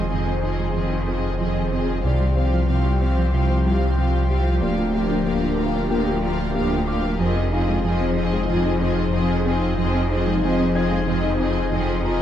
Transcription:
Already playing: sub bass F1, analog synth pad D#3 C4 G#4 C5, viola section C4, violin section G#4 D#5
0.11 cello section F2, synth arpeggio sound F3, viola section C4 F4, violin section G#4 D#5
0.27 synth arpeggio sound C4
0.43 viola section C4 F4, synth arpeggio sound D#4, violin section G#4 D#5
0.60 synth arpeggio sound G#3
0.76 cello section F2, synth arpeggio sound F3, viola section C4 F4, violin section G#4 D#5
0.92 synth arpeggio sound D#4
1.08 synth arpeggio sound C4, viola section C4 F4, violin section G#4 D#5
1.40 cello section F2, synth arpeggio sound F3, viola section C4 F4, violin section G#4 D#5
1.72 synth arpeggio sound C4, viola section C4 F4, violin section G#4 D#5
2.03 sub bass C2, cello section C2, synth arpeggio sound C3, analog synth pad F3 C4 G4 C5, viola section C4 F4, grand piano D4 D5, violin section G4 F5
2.21 synth arpeggio sound G3
2.36 viola section C4 F4, synth arpeggio sound C4, violin section G4 F5
2.54 synth arpeggio sound F3
2.69 cello section C2, synth arpeggio sound C3, viola section C4 F4, violin section G4 F5
2.86 synth arpeggio sound G3
3.01 viola section C4 F4, synth arpeggio sound C4, violin section G4 F5
3.18 synth arpeggio sound F3
3.33 cello section C2, synth arpeggio sound C3, viola section C4 F4, grand piano F4 F5, violin section G4 F5
3.50 synth arpeggio sound C4
3.66 synth arpeggio sound G3, viola section C4 F4, violin section G4 F5
3.98 cello section C2, synth arpeggio sound C3, viola section C4 F4, violin section G4 F5
4.30 synth arpeggio sound G3, viola section C4 F4, violin section G4 F5
4.60 sub bass D1, cello section D2, viola section A#3 F4, synth arpeggio sound A#3, analog synth pad D4 A#4, violin section G4 F5, grand piano D5
4.78 synth arpeggio sound F4
4.94 viola section A#3 F4, synth arpeggio sound G4, violin section G4 F5
5.11 synth arpeggio sound D4
5.26 cello section D2, viola section A#3 F4, synth arpeggio sound A#3, violin section G4 F5
5.43 synth arpeggio sound F4
5.59 viola section A#3 F4, violin section G4 F5, synth arpeggio sound G4
5.75 synth arpeggio sound D4
5.90 cello section D2, viola section A#3 F4, synth arpeggio sound A#3, grand piano F4 G5, violin section G4 F5
6.07 synth arpeggio sound G4
6.24 viola section A#3 F4, synth arpeggio sound F4, violin section G4 F5
6.55 cello section D2, viola section A#3 F4, synth arpeggio sound A#3, violin section G4 F5
6.87 viola section A#3 F4, synth arpeggio sound F4, violin section G4 F5, grand piano D6
7.19 sub bass F1, cello section F2, analog synth pad F3 D#4 G#4 C5, synth arpeggio sound F3, viola section C4 F4, violin section G#4 D#5
7.36 synth arpeggio sound C4
7.51 viola section C4 F4, synth arpeggio sound D#4, violin section G#4 D#5, grand piano F5
7.68 synth arpeggio sound G#3
7.85 cello section F2, synth arpeggio sound F3, viola section C4 F4, violin section G#4 D#5
8.01 synth arpeggio sound C4
8.17 viola section C4 F4, synth arpeggio sound D#4, violin section G#4 D#5
8.33 synth arpeggio sound G#3
8.49 cello section F2, synth arpeggio sound F3, viola section C4 F4, violin section G#4 D#5
8.65 synth arpeggio sound D#4
8.81 viola section C4 F4, synth arpeggio sound C4, violin section G#4 D#5
9.13 cello section F2, synth arpeggio sound F3, viola section C4 F4, violin section G#4 D#5
9.46 viola section C4 F4, synth arpeggio sound C4, violin section G#4 D#5
9.78 cello section F2, synth arpeggio sound F3, viola section C4 F4, violin section G#4 D#5
9.95 synth arpeggio sound C4
10.10 viola section C4 F4, synth arpeggio sound D#4, violin section G#4 D#5
10.27 synth arpeggio sound G#3
10.42 cello section F2, synth arpeggio sound F3, viola section C4 F4, violin section G#4 D#5
10.59 synth arpeggio sound C4
10.75 viola section C4 F4, synth arpeggio sound D#4, grand piano F4 G#6, violin section G#4 D#5
10.92 synth arpeggio sound G#3
11.07 cello section F2, synth arpeggio sound F3, viola section C4 F4, violin section G#4 D#5
11.24 synth arpeggio sound D#4
11.39 viola section C4 F4, synth arpeggio sound C4, violin section G#4 D#5
11.72 cello section F2, synth arpeggio sound F3, viola section C4 F4, violin section G#4 D#5
12.04 viola section C4 F4, synth arpeggio sound C4, violin section G#4 D#5, grand piano A#5

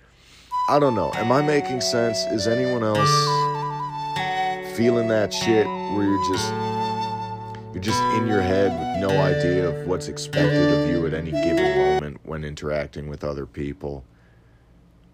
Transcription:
0.52 dizi B5
0.84 dizi A5
1.13 guzheng F#3, dizi F#5
1.77 dizi E5
2.38 dizi D5
2.95 guzheng D3, dizi D6
3.27 dizi B5
3.55 dizi A5
3.63 dizi B5
3.71 dizi A5
3.80 dizi B5
3.89 dizi A5
4.16 guzheng F#3, dizi F#5
4.82 dizi E5
5.34 dizi A5
5.41 guzheng F#3, dizi F#5
5.65 dizi B5
5.76 dizi A5
6.08 dizi B5
6.33 guzheng A2
6.38 dizi A5
7.88 guzheng B2, dizi B5
8.29 dizi F#5
8.50 dizi E5
8.65 dizi F#5
8.72 dizi E5
8.78 dizi F#5
8.95 dizi E5
9.09 guzheng D3, dizi D5
10.33 guzheng D3, dizi D5
10.37 xiao D4
10.44 dizi B4
10.50 xiao D4, dizi D5
11.31 xiao D4 E4, dizi E5
11.42 xiao E4
11.57 guzheng F#3, xiao F#4
11.63 dizi E5 F#5
11.73 xiao F#4, dizi F#5

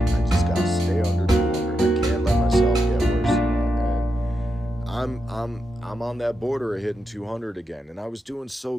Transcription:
Already playing: upright bass A#1, nylon-string guitar A#2 A3 D4 F4
0.07 kick, closed hi-hat
0.31 upright bass F2, nylon-string guitar F2, kick, cross-stick, closed hi-hat
0.55 nylon-string guitar A3 D4 F4, closed hi-hat
0.80 closed hi-hat
1.04 closed hi-hat
1.28 upright bass D#2, nylon-string guitar D#3 A#3 C4 F#4, kick, cross-stick, closed hi-hat
1.54 closed hi-hat
1.79 nylon-string guitar A#3 C4 F#4, closed hi-hat
2.02 kick, cross-stick, closed hi-hat
2.27 upright bass A#1, nylon-string guitar A#2, kick, closed hi-hat
2.51 nylon-string guitar A#3 C4 F#4, closed hi-hat
2.75 cross-stick, closed hi-hat
2.99 nylon-string guitar A3 D4 F4, kick, closed hi-hat
3.24 upright bass A#1, nylon-string guitar A#2 A3
3.28 nylon-string guitar D4 F4

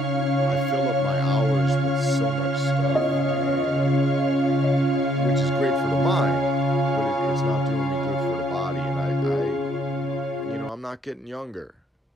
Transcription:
Already playing: ambient pad C#3 C#4 F4 C#5 F5, felt piano C#5
0.09 synth drone C#3 C#4
2.95 felt piano D#5
9.22 felt piano G#4

